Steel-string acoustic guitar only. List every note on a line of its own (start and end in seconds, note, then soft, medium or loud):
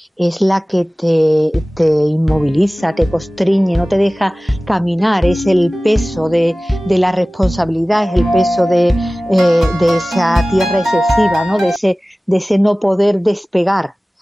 2.28 2.97 A#2 medium
2.28 5.23 G#3 medium
2.78 3.76 D4 soft
3.02 3.70 F3 medium
3.51 4.98 A#4 soft
3.76 4.44 F2 medium
3.76 5.20 D4 medium
4.49 5.17 F3 medium
4.99 5.20 G#4 soft
5.23 5.91 D#3 medium
5.23 8.14 C#4 medium
5.73 6.45 G4 medium
5.96 6.65 A#3 medium
6.46 6.70 F4 medium
6.70 7.38 A#2 medium
6.70 7.92 G4 medium
7.44 8.12 A#3 medium
7.93 8.19 F4 soft
8.17 8.85 A#2 medium
8.17 8.88 F3 medium
8.17 8.90 A#3 medium
8.17 8.65 D4 medium
8.17 10.83 F4 medium
8.66 9.38 D4 medium
8.90 9.58 F3 medium
8.90 10.11 A#3 medium
9.39 10.35 D4 medium
9.63 10.31 F2 medium
10.11 11.76 A#3 medium
10.35 11.04 F3 medium
10.35 11.06 D4 medium
10.84 11.09 F4 medium
11.09 11.76 D#3 medium
11.09 11.76 D#4 medium
11.58 11.69 F4 medium
11.69 11.76 G4 medium